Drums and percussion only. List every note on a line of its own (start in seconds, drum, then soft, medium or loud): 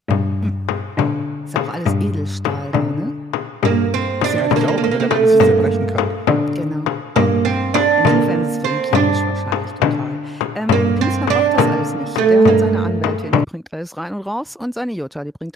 0.11 frame drum medium
0.69 frame drum medium
0.99 frame drum medium
1.56 frame drum medium
1.86 frame drum medium
2.45 frame drum medium
2.74 frame drum medium
3.33 frame drum medium
3.63 frame drum medium
4.21 frame drum medium
4.51 frame drum medium
5.11 frame drum medium
5.40 frame drum medium
5.98 frame drum medium
6.27 frame drum medium
6.86 frame drum medium
7.16 frame drum medium
7.75 frame drum medium
8.05 frame drum medium
8.93 frame drum medium
9.52 frame drum medium
9.82 frame drum medium
10.41 frame drum medium
10.69 frame drum medium
11.27 frame drum medium
11.58 frame drum medium
12.16 frame drum medium
12.45 frame drum medium
13.04 frame drum medium
13.33 frame drum medium